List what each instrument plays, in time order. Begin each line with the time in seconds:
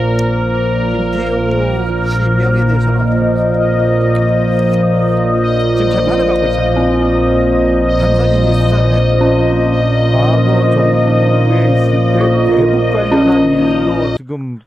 Already playing: synth drone A#1 A#2, analog synth pad A#3 F4 C5, synth texture A#4
3.00 synth texture D#5
6.76 synth bell C4
9.21 synth bell C#4
12.21 synth bell F4
13.12 synth bell C#4